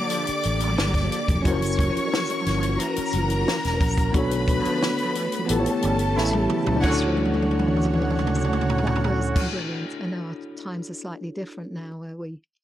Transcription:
0.00 1.41 D3 medium
0.00 1.05 A#3 medium
0.00 4.10 A#3 medium
0.00 1.06 D4 medium
0.00 1.07 G4 medium
0.00 1.42 G4 medium
0.00 1.08 A4 medium
0.00 1.41 A4 medium
0.00 1.12 D5 medium
0.00 1.41 D5 medium
0.00 1.41 D6 medium
0.10 closed hi-hat medium
0.27 muted fingered electric bass stroke soft
0.27 closed hi-hat medium
0.43 0.75 A1 medium
0.43 closed hi-hat medium
0.60 closed hi-hat soft
0.78 1.08 G1 medium
0.78 snare loud
0.94 kick medium
0.94 snare soft
0.94 closed hi-hat medium
1.12 closed hi-hat medium
1.28 1.43 F1 medium
1.28 kick medium
1.28 closed hi-hat medium
1.42 1.90 F#1 loud
1.42 4.12 E3 medium
1.42 4.09 C#4 medium
1.42 4.12 C#4 medium
1.42 4.10 E4 medium
1.42 5.45 F#4 medium
1.42 4.11 F#4 medium
1.42 2.77 C#5 medium
1.42 2.77 C#6 medium
1.42 kick loud
1.42 closed hi-hat medium
1.48 4.12 A#4 medium
1.48 1.54 C5 medium
1.56 4.16 C#5 medium
1.62 closed hi-hat medium
1.79 kick loud
1.79 closed hi-hat medium
1.97 muted fingered electric bass stroke soft
1.97 closed hi-hat soft
2.14 snare loud
2.30 closed hi-hat soft
2.46 2.76 G1 medium
2.46 snare soft
2.46 closed hi-hat medium
2.63 closed hi-hat medium
2.80 4.12 A#4 medium
2.80 4.12 A#5 medium
2.80 closed hi-hat medium
2.96 muted fingered electric bass stroke soft
2.96 closed hi-hat medium
3.13 3.43 F#1 loud
3.13 closed hi-hat medium
3.30 closed hi-hat soft
3.48 snare loud
3.64 3.79 E1 medium
3.64 snare soft
3.64 closed hi-hat medium
3.81 4.11 A#1 loud
3.81 kick loud
3.81 closed hi-hat medium
3.98 kick medium
3.98 closed hi-hat medium
4.12 4.59 B1 loud
4.12 5.48 D3 medium
4.12 6.81 A3 medium
4.12 5.45 B3 medium
4.12 5.48 B3 medium
4.12 5.46 D4 medium
4.12 5.47 F#4 medium
4.12 5.46 B4 medium
4.12 5.46 B5 loud
4.12 kick loud
4.12 closed hi-hat medium
4.17 5.47 A4 medium
4.17 5.48 C#5 medium
4.31 closed hi-hat medium
4.48 kick loud
4.48 closed hi-hat medium
4.65 muted fingered electric bass stroke soft
4.65 closed hi-hat medium
4.83 snare loud
4.98 closed hi-hat soft
5.15 closed hi-hat medium
5.32 closed hi-hat medium
5.46 5.64 A1 loud
5.46 6.82 E3 medium
5.46 6.79 B3 medium
5.46 6.82 C#4 medium
5.46 6.79 E4 medium
5.46 6.82 G4 medium
5.46 6.81 G4 medium
5.46 6.81 A4 medium
5.46 6.81 A5 medium
5.46 closed hi-hat medium
5.51 6.82 A4 medium
5.51 5.58 B4 medium
5.60 6.86 C#5 medium
5.66 muted fingered electric bass stroke medium
5.66 closed hi-hat medium
5.82 6.17 G1 medium
5.82 5.97 A2 medium
5.82 5.97 C#3 medium
5.82 5.97 G3 medium
5.82 5.97 C#4 medium
5.82 closed hi-hat medium
5.99 closed hi-hat soft
6.16 6.46 A1 medium
6.16 6.80 C#3 medium
6.16 6.80 E3 medium
6.16 6.80 A3 medium
6.16 6.80 E4 loud
6.16 snare medium
6.33 high tom medium
6.50 mid tom loud
6.67 6.82 C#2 loud
6.67 floor tom loud
6.76 9.42 D4 medium
6.81 9.46 D2 loud
6.81 9.45 D3 medium
6.81 9.45 F#3 medium
6.81 9.45 A3 medium
6.81 9.45 C#4 medium
6.81 9.45 D4 medium
6.81 9.44 E4 medium
6.81 9.45 F#4 loud
6.81 9.45 F#4 medium
6.81 9.45 C#5 loud
6.81 9.45 C#5 medium
6.81 9.45 F#5 loud
6.81 kick loud
6.81 crash medium
6.88 9.47 A4 medium
6.88 9.49 C#5 medium
7.17 high tom soft
7.25 high tom medium
7.34 high tom medium
7.42 high tom medium
7.51 high tom medium
7.59 high tom medium
7.68 mid tom medium
7.77 mid tom medium
7.85 mid tom medium
7.94 mid tom medium
8.02 mid tom medium
8.10 mid tom medium
8.19 mid tom medium
8.27 mid tom medium
8.36 mid tom medium
8.45 mid tom medium
8.53 mid tom medium
8.61 mid tom medium
8.70 floor tom medium
8.78 floor tom medium
8.87 floor tom medium
8.96 floor tom medium
9.04 floor tom medium
9.36 kick loud
9.36 crash loud

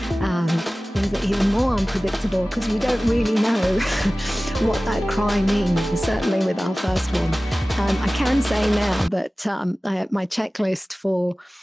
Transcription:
0.00 1.00 A3 medium
0.00 3.95 B3 medium
0.00 1.00 C4 medium
0.00 1.00 G4 medium
0.00 snare medium
0.10 0.19 C2 medium
0.10 0.18 E4 medium
0.10 closed hi-hat medium
0.20 0.28 A1 medium
0.20 0.72 E4 medium
0.48 snare medium
0.48 closed hi-hat medium
0.57 snare soft
0.66 snare loud
0.66 closed hi-hat medium
0.84 closed hi-hat medium
0.95 1.02 C2 medium
0.95 snare soft
1.03 1.58 E1 loud
1.03 6.92 G3 medium
1.03 6.92 D4 medium
1.03 6.92 E4 medium
1.03 kick loud
1.03 closed hi-hat medium
1.13 snare soft
1.22 kick loud
1.22 closed hi-hat medium
1.32 snare medium
1.40 snare loud
1.40 closed hi-hat medium
1.50 snare soft
1.59 1.68 G1 medium
1.59 closed hi-hat medium
1.69 1.76 E1 medium
1.77 3.06 E1 loud
1.77 closed hi-hat medium
1.87 snare soft
1.95 kick loud
1.95 closed hi-hat medium
2.06 snare soft
2.13 snare loud
2.13 closed hi-hat medium
2.32 kick medium
2.32 closed hi-hat medium
2.51 kick loud
2.51 closed hi-hat medium
2.60 snare soft
2.69 kick medium
2.69 closed hi-hat medium
2.80 snare soft
2.88 snare loud
2.88 closed hi-hat medium
2.98 snare medium
3.07 3.16 G1 medium
3.07 closed hi-hat medium
3.17 3.25 E1 loud
3.25 kick loud
3.25 closed hi-hat medium
3.35 snare medium
3.44 snare medium
3.44 closed hi-hat medium
3.54 snare soft
3.62 3.83 D1 medium
3.62 snare loud
3.62 closed hi-hat medium
3.81 3.98 F#1 medium
3.81 closed hi-hat medium
3.91 snare soft
3.99 4.54 D1 loud
3.99 6.93 C4 medium
3.99 snare soft
3.99 closed hi-hat medium
4.19 closed hi-hat medium
4.28 snare soft
4.37 closed hi-hat medium
4.55 4.64 G1 medium
4.55 4.63 C5 medium
4.55 snare medium
4.55 closed hi-hat medium
4.65 4.73 D1 loud
4.65 5.16 A4 medium
4.73 6.02 D1 loud
4.73 snare medium
4.73 closed hi-hat medium
4.92 closed hi-hat medium
5.02 5.24 G4 medium
5.11 closed hi-hat medium
5.29 snare medium
5.29 closed hi-hat medium
5.47 snare medium
5.47 closed hi-hat medium
5.66 closed hi-hat medium
5.76 6.01 A4 medium
5.76 snare medium
5.84 closed hi-hat medium
6.03 6.12 G1 medium
6.03 6.32 E4 medium
6.03 snare medium
6.03 closed hi-hat medium
6.13 6.21 D1 loud
6.22 snare medium
6.40 closed hi-hat medium
6.58 closed hi-hat medium
6.77 snare medium
6.77 closed hi-hat medium
6.87 6.95 G1 medium
6.96 7.50 B1 loud
6.96 9.08 A3 medium
6.96 9.08 B3 medium
6.96 9.08 D4 medium
6.96 9.08 F#4 medium
6.96 snare medium
6.96 closed hi-hat medium
7.13 snare medium
7.13 closed hi-hat medium
7.32 snare medium
7.32 closed hi-hat medium
7.51 7.60 D2 medium
7.51 snare medium
7.51 closed hi-hat medium
7.61 7.69 B1 medium
7.69 8.98 B1 loud
7.69 snare medium
7.69 closed hi-hat medium
7.87 snare medium
7.87 closed hi-hat medium
8.07 snare medium
8.07 closed hi-hat medium
8.25 snare medium
8.25 closed hi-hat medium
8.44 snare medium
8.44 closed hi-hat medium
8.54 snare medium
8.62 snare medium
8.62 closed hi-hat medium
8.72 snare medium
8.81 snare medium
8.81 closed hi-hat medium
8.92 snare medium
8.99 9.08 D2 medium
8.99 snare loud
8.99 closed hi-hat medium

